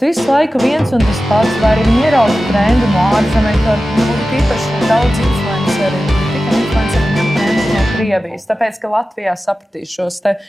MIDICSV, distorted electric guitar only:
0, 0, Header, 1, 2, 480
1, 0, Start_track
1, 0, Tempo, 423430
1, 1129, Time_signature, 4, 2, 24, 8
1, 10681, End_track
2, 0, Start_track
2, 0, Title_t, "Distorted electric guitar"
2, 0, Program_c, 0, 30
2, 1131, Note_on_c, 0, 42, 92
2, 1138, Note_on_c, 0, 49, 85
2, 1151, Note_on_c, 0, 54, 88
2, 1594, Note_off_c, 0, 42, 0
2, 1608, Note_off_c, 0, 49, 0
2, 1608, Note_on_c, 0, 42, 69
2, 1622, Note_on_c, 0, 49, 75
2, 1631, Note_off_c, 0, 54, 0
2, 1636, Note_on_c, 0, 54, 80
2, 1836, Note_off_c, 0, 42, 0
2, 1849, Note_on_c, 0, 42, 84
2, 1850, Note_off_c, 0, 49, 0
2, 1864, Note_on_c, 0, 49, 80
2, 1873, Note_off_c, 0, 54, 0
2, 1878, Note_on_c, 0, 54, 105
2, 2069, Note_off_c, 0, 42, 0
2, 2075, Note_off_c, 0, 49, 0
2, 2083, Note_on_c, 0, 42, 81
2, 2089, Note_on_c, 0, 49, 98
2, 2094, Note_off_c, 0, 54, 0
2, 2108, Note_on_c, 0, 54, 101
2, 2549, Note_off_c, 0, 42, 0
2, 2562, Note_off_c, 0, 49, 0
2, 2562, Note_on_c, 0, 42, 83
2, 2569, Note_off_c, 0, 54, 0
2, 2575, Note_on_c, 0, 49, 81
2, 2582, Note_on_c, 0, 54, 91
2, 2786, Note_off_c, 0, 42, 0
2, 2800, Note_on_c, 0, 42, 92
2, 2803, Note_off_c, 0, 49, 0
2, 2811, Note_off_c, 0, 54, 0
2, 2817, Note_on_c, 0, 49, 88
2, 2824, Note_on_c, 0, 54, 98
2, 3027, Note_off_c, 0, 42, 0
2, 3031, Note_off_c, 0, 49, 0
2, 3036, Note_on_c, 0, 50, 82
2, 3039, Note_off_c, 0, 54, 0
2, 3050, Note_on_c, 0, 57, 88
2, 3062, Note_on_c, 0, 62, 98
2, 3507, Note_off_c, 0, 50, 0
2, 3518, Note_off_c, 0, 57, 0
2, 3520, Note_on_c, 0, 50, 79
2, 3531, Note_on_c, 0, 57, 89
2, 3541, Note_off_c, 0, 62, 0
2, 3545, Note_on_c, 0, 62, 81
2, 3750, Note_off_c, 0, 50, 0
2, 3762, Note_off_c, 0, 57, 0
2, 3764, Note_on_c, 0, 50, 81
2, 3776, Note_off_c, 0, 62, 0
2, 3776, Note_on_c, 0, 57, 90
2, 3781, Note_on_c, 0, 62, 89
2, 3986, Note_off_c, 0, 50, 0
2, 3999, Note_on_c, 0, 50, 100
2, 4003, Note_off_c, 0, 57, 0
2, 4016, Note_on_c, 0, 57, 84
2, 4026, Note_off_c, 0, 62, 0
2, 4031, Note_on_c, 0, 62, 93
2, 4488, Note_off_c, 0, 50, 0
2, 4497, Note_off_c, 0, 57, 0
2, 4502, Note_on_c, 0, 50, 76
2, 4511, Note_on_c, 0, 57, 78
2, 4519, Note_off_c, 0, 62, 0
2, 4524, Note_on_c, 0, 62, 84
2, 4716, Note_off_c, 0, 50, 0
2, 4726, Note_off_c, 0, 57, 0
2, 4730, Note_on_c, 0, 50, 81
2, 4740, Note_on_c, 0, 57, 85
2, 4747, Note_off_c, 0, 62, 0
2, 4752, Note_on_c, 0, 62, 97
2, 4954, Note_off_c, 0, 50, 0
2, 4959, Note_off_c, 0, 57, 0
2, 4959, Note_on_c, 0, 43, 82
2, 4968, Note_on_c, 0, 50, 88
2, 4978, Note_on_c, 0, 55, 95
2, 5438, Note_off_c, 0, 43, 0
2, 5442, Note_on_c, 0, 43, 78
2, 5444, Note_off_c, 0, 50, 0
2, 5458, Note_on_c, 0, 50, 91
2, 5464, Note_off_c, 0, 55, 0
2, 5469, Note_on_c, 0, 55, 94
2, 5683, Note_off_c, 0, 50, 0
2, 5687, Note_off_c, 0, 43, 0
2, 5691, Note_on_c, 0, 43, 89
2, 5697, Note_on_c, 0, 50, 100
2, 5709, Note_off_c, 0, 55, 0
2, 5714, Note_on_c, 0, 55, 87
2, 5903, Note_off_c, 0, 43, 0
2, 5916, Note_off_c, 0, 50, 0
2, 5917, Note_on_c, 0, 43, 95
2, 5926, Note_off_c, 0, 55, 0
2, 5930, Note_on_c, 0, 50, 103
2, 5939, Note_on_c, 0, 55, 97
2, 6385, Note_off_c, 0, 43, 0
2, 6391, Note_off_c, 0, 50, 0
2, 6398, Note_on_c, 0, 43, 78
2, 6401, Note_off_c, 0, 55, 0
2, 6404, Note_on_c, 0, 50, 84
2, 6414, Note_on_c, 0, 55, 84
2, 6628, Note_off_c, 0, 43, 0
2, 6640, Note_off_c, 0, 50, 0
2, 6642, Note_on_c, 0, 43, 81
2, 6650, Note_off_c, 0, 55, 0
2, 6653, Note_on_c, 0, 50, 105
2, 6664, Note_on_c, 0, 55, 107
2, 6859, Note_off_c, 0, 43, 0
2, 6873, Note_off_c, 0, 50, 0
2, 6873, Note_on_c, 0, 43, 94
2, 6887, Note_on_c, 0, 50, 88
2, 6888, Note_off_c, 0, 55, 0
2, 6901, Note_on_c, 0, 55, 102
2, 7358, Note_off_c, 0, 43, 0
2, 7370, Note_off_c, 0, 50, 0
2, 7372, Note_on_c, 0, 43, 83
2, 7378, Note_off_c, 0, 55, 0
2, 7384, Note_on_c, 0, 50, 80
2, 7391, Note_on_c, 0, 55, 101
2, 7595, Note_off_c, 0, 43, 0
2, 7603, Note_off_c, 0, 50, 0
2, 7609, Note_on_c, 0, 43, 83
2, 7617, Note_on_c, 0, 50, 89
2, 7619, Note_off_c, 0, 55, 0
2, 7633, Note_on_c, 0, 55, 96
2, 7830, Note_off_c, 0, 43, 0
2, 7844, Note_on_c, 0, 43, 88
2, 7845, Note_off_c, 0, 50, 0
2, 7853, Note_off_c, 0, 55, 0
2, 7858, Note_on_c, 0, 50, 108
2, 7867, Note_on_c, 0, 55, 101
2, 8318, Note_off_c, 0, 43, 0
2, 8326, Note_off_c, 0, 50, 0
2, 8332, Note_on_c, 0, 43, 89
2, 8336, Note_off_c, 0, 55, 0
2, 8339, Note_on_c, 0, 50, 87
2, 8350, Note_on_c, 0, 55, 81
2, 8570, Note_off_c, 0, 43, 0
2, 8578, Note_off_c, 0, 50, 0
2, 8584, Note_off_c, 0, 55, 0
2, 8584, Note_on_c, 0, 43, 80
2, 8592, Note_on_c, 0, 50, 91
2, 8598, Note_on_c, 0, 55, 92
2, 8719, Note_off_c, 0, 62, 0
2, 8805, Note_off_c, 0, 43, 0
2, 8805, Note_off_c, 0, 50, 0
2, 8810, Note_on_c, 0, 45, 96
2, 8812, Note_off_c, 0, 55, 0
2, 8819, Note_on_c, 0, 52, 86
2, 8830, Note_on_c, 0, 57, 92
2, 9005, Note_off_c, 0, 45, 0
2, 9010, Note_off_c, 0, 52, 0
2, 9015, Note_off_c, 0, 57, 0
2, 10681, End_track
0, 0, End_of_file